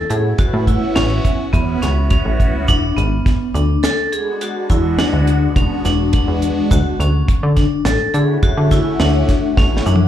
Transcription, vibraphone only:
0.10 G#4
0.39 F#4
0.67 E4
0.96 C#4
1.53 B3
1.82 C#4
2.11 C#4
2.68 D4
2.97 B3
3.54 D4
3.83 A4
4.12 G#4
4.42 F#4
4.70 E4
4.99 D4
5.57 C#4
5.85 D4
6.14 D4
6.71 F#4
7.00 C#4
7.56 D4
7.85 A4
8.14 G#4
8.43 F#4
8.72 E4
9.00 D4
9.57 C#4
9.86 D4

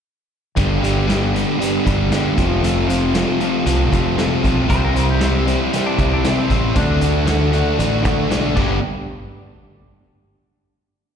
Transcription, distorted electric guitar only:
0.57 G2 D3 G3 B3 D4 G4
0.84 G2 D3 G3 B3 D4 G4
1.09 G2 D3 G3 B3 D4 G4
1.33 G2 D3 G3 B3 D4 G4
1.59 G2 D3 G3 B3 D4 G4
1.86 G2 D3 G3 B3 D4 G4
2.11 G2 D3 G3 B3 D4 G4
2.38 F2 C3 F3 A3 C4 F4
2.63 F2 C3 F3 A3 C4 F4
2.88 F2 C3 F3 A3 C4 F4
3.15 F2 C3 F3 A3 C4 F4
3.40 F2 C3 F3 A3 C4 F4
3.66 F2 C3 F3 A3 C4 F4
3.93 F2 C3 F3 A3 C4 F4
4.18 F2 C3 F3 A3 C4 F4
4.45 F2 C3 F3 A3 C4 F4
4.69 C3 E3 G3 C4 E4
4.95 C3 E3 G3 C4 E4
5.21 C3 E3 G3 C4 E4
5.46 C3 E3 G3 C4 E4
5.73 C3 E3 G3 C4 E4
5.99 C3 E3 G3 C4 E4
6.25 C3 E3 G3 C4 E4
6.51 C3 E3 G3 C4 E4
6.77 D3 A3 D4 F#4
7.03 D3 A3 D4 F#4
7.28 D3 A3 D4 F#4
7.53 D3 A3 D4 F#4
7.80 D3 A3 D4 F#4
8.06 D3 A3 D4 F#4
8.31 D3 A3 D4 F#4
8.57 G2 D3 G3 B3 D4 G4

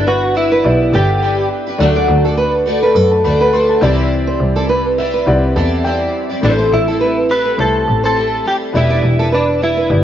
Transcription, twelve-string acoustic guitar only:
Already playing: D4 E4 B4
0.35 B3 D4 E4 B4
0.93 B3 D4 E4 B4
1.22 B3 D4 E4 B4
1.67 D4 E4 B4
1.80 D3 F#3 A3 D4 F#4 D5
2.25 A3 D4 F#4 D5
2.66 A3 D4 F#4 D5
3.24 A3 D4 F#4 D5
3.52 A3 D4 F#4 D5
3.82 C3 E3 G3 C4 E4 D5
4.55 G3 C4 E4 D5
4.98 G3 C4 E4 D5
5.56 G3 C4 E4 D5
5.85 G3 C4 E4 D5
6.30 G3 C4 E4 D5
6.43 A2 E3 G3 C4 E4 A4
6.88 G3 C4 E4 A4
7.29 G3 C4 E4 A4
8.03 G3 C4 E4 A4
8.16 G3 C4 E4 A4
8.45 G3 C4 E4 A4
8.75 E3 G3 D4 E4 B4
9.19 D4 E4 B4
9.61 G3 D4 E4 B4

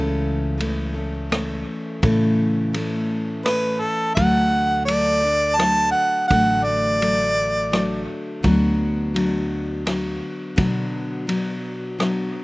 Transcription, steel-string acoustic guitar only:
Already playing: C#3 E3 A3 C#4 A4
0.58 E3 A3 C#4 A4
0.94 A3 C#4 A4
1.30 E3 A3 C#4 A4
2.02 C#3 E3 A3 C#4 A4
2.73 E3 A3 C#4 A4
3.45 E3 A3 C#4 A4
4.16 D3 F#3 A3 D4 A4
4.87 F#3 A3 D4 A4
5.23 A3 D4 A4
5.58 F#3 A3 D4 A4
6.29 D3 F#3 A3 D4 A4
7.00 F#3 A3 D4 A4
7.72 F#3 A3 D4 A4
8.43 D3 F#3 B3 D4 F#4
9.14 F#3 B3 D4 F#4
9.85 F#3 B3 D4 F#4
10.56 D3 F#3 B3 D4 F#4
11.27 F#3 B3 D4 F#4
11.98 F#3 B3 D4 F#4

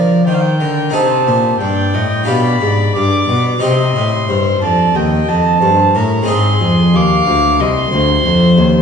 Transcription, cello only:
Already playing: F3
0.26 D#3
0.61 D3
0.94 C3
1.27 A#2
1.61 G2
1.95 A2
2.29 B2
2.62 G#2
2.95 G2
3.29 B2
3.62 C3
3.96 A2
4.30 G2
4.62 F2
4.96 D#2
5.29 F2
5.62 G2
5.95 A2
6.29 G#2
6.61 F2
6.95 D#2
7.27 D2
7.60 C2
7.92 D2
8.25 F2
8.58 D#2

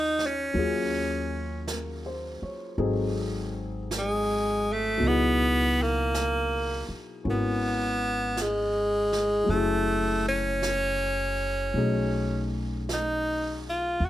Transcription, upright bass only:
Already playing: D#2
0.55 D#2
2.42 muted upright bass stroke
2.78 G#1
5.01 C#2
6.89 muted upright bass stroke
7.25 G#1
9.49 F#1
11.74 B1
14.00 E2

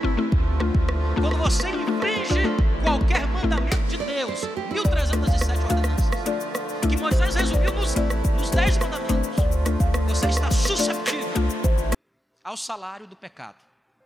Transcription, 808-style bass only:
0.04 G1
0.32 D2
0.74 D2
1.17 D2
2.30 C2
2.58 A1
3.01 A1
3.43 A1
4.85 D2
5.27 D2
5.70 D2
6.83 C2
7.11 A1
7.54 A1
7.96 A1
9.09 G1
9.38 D2
9.80 D2
10.23 D2
11.36 C2
11.64 A1

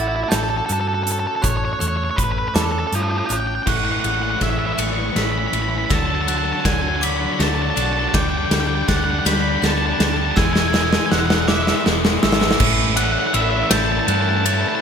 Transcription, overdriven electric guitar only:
3.66 A2 E3
3.72 A2 E3
3.82 A2 E3
3.89 A2 E3
3.97 A2 E3
4.05 A2 E3
4.13 A2 E3
4.19 A2 E3
4.28 A2 E3
4.36 A2 E3
4.44 A2 E3
4.51 A2 E3
4.59 A2 E3
4.67 A2 E3
4.74 A2 E3
4.82 A2 E3
4.90 A2 E3
4.97 A2 E3
5.04 A2 E3
5.12 A2 E3
5.20 A2 E3
5.28 A2 E3
5.35 A2 E3
5.44 A2 E3
5.52 A2 E3
5.59 A2 E3
5.67 A2 E3
5.75 A2 E3
5.82 A2 E3
5.90 D3 F#3
5.98 D3 F#3
6.04 D3 F#3
6.13 D3 F#3
6.21 D3 F#3
6.28 D3 F#3
6.35 D3 F#3
6.43 D3 F#3
6.51 D3 F#3
6.58 D3 F#3
6.67 D3 F#3
6.74 D3 F#3
6.82 D3 F#3
6.89 D3 F#3
6.96 D3 F#3
7.04 D3 F#3
7.11 D3 F#3
7.20 D3 F#3
7.27 D3 F#3
7.35 D3 F#3
7.44 D3 F#3
7.50 D3 F#3
7.58 D3 F#3
7.66 D3 F#3
7.74 D3 F#3
7.82 D3 F#3
7.89 D3 F#3
7.96 D3 F#3
8.05 D3 F#3
8.13 D3 G3
8.20 D3 G3
8.28 D3 G3
8.37 D3 G3
8.43 D3 G3
8.51 D3 G3
8.59 D3 G3
8.67 D3 G3
8.75 D3 G3
8.82 D3 G3
8.90 D3 G3
8.97 D3 G3
9.05 D3 G3
9.13 D3 G3
9.21 D3 G3
9.28 D3 G3
9.36 D3 G3
9.43 D3 G3
9.52 D3 G3
9.60 D3 G3
9.68 D3 G3
9.74 D3 G3
9.83 D3 G3
9.89 D3 G3
9.98 D3 G3
10.05 D3 G3
10.13 D3 G3
10.21 D3 G3
10.28 D3 G3
10.37 E3 G#3
10.44 E3 G#3
10.52 E3 G#3
10.59 E3 G#3
10.68 E3 G#3
10.76 E3 G#3
10.83 E3 G#3
10.91 E3 G#3
10.99 E3 G#3
11.06 E3 G#3
11.14 E3 G#3
11.22 E3 G#3
11.28 E3 G#3
11.36 E3 G#3
11.44 E3 G#3
11.52 E3 G#3
11.60 E3 G#3
11.67 E3 G#3
11.75 E3 G#3
11.83 E3 G#3
11.90 E3 G#3
11.97 E3 G#3
12.05 E3 G#3
12.13 E3 G#3
12.21 E3 G#3
12.29 E3 G#3
12.37 E3 G#3
12.44 E3 G#3
12.52 E3 G#3
12.60 A2 E3 A3 C#4 E4
12.97 A2 E3 A3 C#4 E4
13.33 A2 E3 A3 C#4 E4
13.71 A2 E3 A3 C#4 E4
14.07 A2 E3 A3 C#4 E4
14.44 A2 E3 A3 C#4 E4

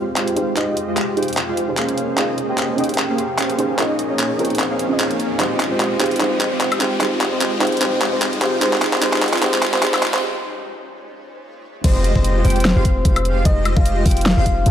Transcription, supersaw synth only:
0.16 G#3 F4 G4 C5 F5
0.57 G#3 F4 G4 C5 D#5
0.88 G#3 F4 G4 C5 D#5
1.17 G#3 F4 G4 C5 G5
1.48 G#3 F4 G4 C5 F5
1.77 A#3 C#4 G#4 C5 F5
2.18 A#3 C#4 G#4 C5 D#5
2.49 A#3 C#4 G#4 C5 D#5
2.78 A#3 C#4 G#4 C5 G5
3.09 A#3 C#4 G#4 C5 F5
3.39 A#3 C#4 G#4 C5 F5
3.79 A#3 D#4 G#4 C#5 D#5
4.10 A#3 D#4 G#4 C#5 D#5
4.39 A#3 D#4 G#4 C#5 G5
4.70 A#3 D#4 G#4 C#5 F5
5.00 A#3 D#4 G#4 C#5 F5
5.40 G#3 F4 G4 C5 D#5
5.71 G#3 F4 G4 C5 D#5
6.00 G#3 F4 G4 C5 G5
6.20 G#3 F4 G4 C5 D#5
6.52 G#3 F4 G4 C5 D#5
6.81 G#3 F4 G4 C5 G5
7.01 G#3 F4 G4 C5 D#5
7.32 G#3 F4 G4 C5 D#5
7.61 G#3 F4 G4 C5 G5
7.81 G#3 F4 G4 C5 D#5
8.13 G#3 F4 G4 C5 D#5
8.42 G#3 F4 G4 C5 G5
8.62 G#3 F4 G4 C5 D#5
8.93 G#3 F4 G4 C5 D#5
9.02 G#3 F4 G4 C5 D#5
9.33 G#3 F4 G4 C5 D#5
9.43 G#3 F4 G4 C5 D#5
9.74 G#3 F4 G4 C5 D#5
9.83 G#3 F4 G4 C5 D#5
10.14 G#3 F4 G4 C5 D#5
11.84 G#3 F4 G4 C5 D#5
12.16 G#3 G4 C5 D#5
12.45 G#3 F4 G4 C5 G5
12.76 G#3 F4 G4 C5 F5
13.05 G#3 F4 G4 C5 F5
13.45 G#3 G4
13.77 G#3 F4 G4 C5 D#5
14.06 F4 G4 C5
14.37 G#3 F4 G4 C5 F5
14.66 A#3 C#4 G#4 C5 F5

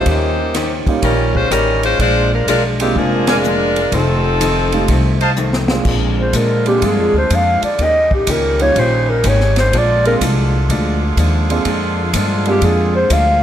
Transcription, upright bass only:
0.06 D#2
0.86 muted upright bass stroke
1.02 A#1
1.51 A1
1.99 A#1
2.47 B1
2.95 F1
3.92 F1
4.88 C2
5.85 A#1
6.33 A#2
6.82 G2
6.98 F2
7.13 D2
7.30 F2
7.62 muted upright bass stroke
7.79 D#2
8.27 C#2
8.75 A#1
9.24 G#1
9.72 A#1
10.20 C2
10.69 D2
11.17 D#2
11.65 F2
12.13 G2
12.62 F2
13.10 D2

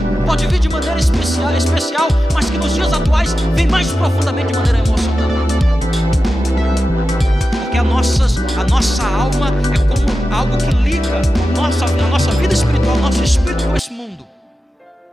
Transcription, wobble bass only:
Already playing: E1
0.18 E1
0.50 C2
0.71 C2
1.14 E2
2.42 C2
3.05 D2
3.26 A1
3.70 A1
3.90 F#2
4.85 D2
5.29 D2
5.61 A1
5.81 A1
6.24 C2
6.88 A1
7.21 G1
7.72 D2
8.16 E1
8.36 B1
8.80 B1
9.00 G1
9.96 E1
10.39 E1
10.71 C2
10.91 C2
11.35 E2
11.99 E2
12.31 C2
12.51 C2
13.26 D2
13.47 A1

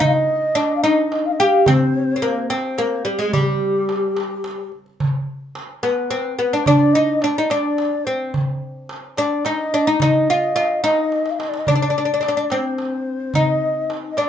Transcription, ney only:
0.01 D#5
0.07 F5
0.13 D#5
0.76 F5
0.82 D#5
1.25 F5
1.32 D#5
1.39 F5
1.67 C5
2.49 C5
3.07 G4
3.20 G4 G#4
3.27 G#4
3.34 G4
5.83 B4
6.37 B4
6.64 D5
6.93 D#5
7.21 D5
7.49 D5
8.04 C5
9.17 D5
9.45 D#5
10.01 D#5
10.84 D#5
11.30 F5
11.38 D#5
11.48 D5
11.58 D#5
11.66 D5
12.51 C5
13.35 D#5
14.11 D#5
14.19 D5

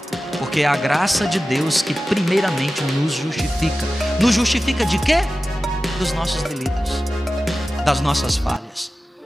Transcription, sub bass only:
0.13 C#2
1.15 C#2
1.76 D#2
2.78 D#2
3.39 C#2
4.41 C#2
5.03 F#1
6.05 F#1
6.66 C#2
7.68 C#2
8.29 D#2

